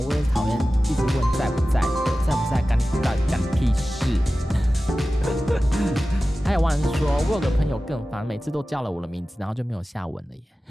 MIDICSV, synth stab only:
0, 0, Header, 1, 2, 480
1, 0, Start_track
1, 0, Key_signature, 0, "minor"
1, 0, Tempo, 487805
1, 1553, Time_signature, 4, 2, 24, 8
1, 9375, End_track
2, 0, Start_track
2, 0, Title_t, "Synth stab"
2, 0, Program_c, 0, 62
2, 960, Note_on_c, 0, 60, 91
2, 964, Note_on_c, 0, 62, 82
2, 968, Note_on_c, 0, 67, 86
2, 971, Note_on_c, 0, 71, 106
2, 1068, Note_off_c, 0, 60, 0
2, 1069, Note_off_c, 0, 62, 0
2, 1071, Note_off_c, 0, 67, 0
2, 1073, Note_off_c, 0, 71, 0
2, 1306, Note_on_c, 0, 64, 91
2, 1310, Note_on_c, 0, 65, 85
2, 1313, Note_on_c, 0, 67, 84
2, 1316, Note_on_c, 0, 72, 97
2, 1764, Note_off_c, 0, 64, 0
2, 1766, Note_off_c, 0, 65, 0
2, 1767, Note_off_c, 0, 67, 0
2, 1769, Note_off_c, 0, 72, 0
2, 1785, Note_on_c, 0, 64, 91
2, 1789, Note_on_c, 0, 65, 83
2, 1793, Note_on_c, 0, 67, 88
2, 1796, Note_on_c, 0, 72, 105
2, 1984, Note_off_c, 0, 64, 0
2, 1986, Note_off_c, 0, 65, 0
2, 1988, Note_off_c, 0, 67, 0
2, 1989, Note_off_c, 0, 72, 0
2, 2878, Note_on_c, 0, 64, 84
2, 2885, Note_on_c, 0, 65, 75
2, 2892, Note_on_c, 0, 67, 78
2, 2899, Note_on_c, 0, 72, 93
2, 3455, Note_off_c, 0, 64, 0
2, 3459, Note_off_c, 0, 65, 0
2, 3462, Note_off_c, 0, 67, 0
2, 3466, Note_off_c, 0, 72, 0
2, 4803, Note_on_c, 0, 62, 93
2, 4806, Note_on_c, 0, 66, 85
2, 4810, Note_on_c, 0, 67, 84
2, 4813, Note_on_c, 0, 69, 103
2, 4909, Note_off_c, 0, 62, 0
2, 4911, Note_off_c, 0, 66, 0
2, 4912, Note_off_c, 0, 67, 0
2, 4914, Note_off_c, 0, 69, 0
2, 5148, Note_on_c, 0, 62, 89
2, 5151, Note_on_c, 0, 63, 86
2, 5155, Note_on_c, 0, 65, 85
2, 5159, Note_on_c, 0, 70, 98
2, 5605, Note_off_c, 0, 62, 0
2, 5606, Note_off_c, 0, 63, 0
2, 5608, Note_off_c, 0, 65, 0
2, 5610, Note_off_c, 0, 70, 0
2, 5628, Note_on_c, 0, 62, 96
2, 5632, Note_on_c, 0, 63, 87
2, 5635, Note_on_c, 0, 65, 86
2, 5639, Note_on_c, 0, 70, 106
2, 5826, Note_off_c, 0, 62, 0
2, 5827, Note_off_c, 0, 63, 0
2, 5829, Note_off_c, 0, 65, 0
2, 5831, Note_off_c, 0, 70, 0
2, 6716, Note_on_c, 0, 62, 84
2, 6723, Note_on_c, 0, 63, 78
2, 6730, Note_on_c, 0, 65, 78
2, 6737, Note_on_c, 0, 70, 92
2, 7294, Note_off_c, 0, 62, 0
2, 7297, Note_on_c, 0, 60, 84
2, 7298, Note_off_c, 0, 63, 0
2, 7301, Note_off_c, 0, 65, 0
2, 7305, Note_off_c, 0, 70, 0
2, 7308, Note_on_c, 0, 62, 75
2, 7318, Note_on_c, 0, 67, 78
2, 7328, Note_on_c, 0, 71, 96
2, 7488, Note_off_c, 0, 60, 0
2, 7494, Note_off_c, 0, 62, 0
2, 7499, Note_off_c, 0, 67, 0
2, 7505, Note_off_c, 0, 71, 0
2, 9375, End_track
0, 0, End_of_file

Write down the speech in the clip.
我也讨厌一直问在不在的，在不在干你到底干屁事。还有网友是说，我有个朋友更烦，每次都叫了我的名字，然后就没有下文了耶。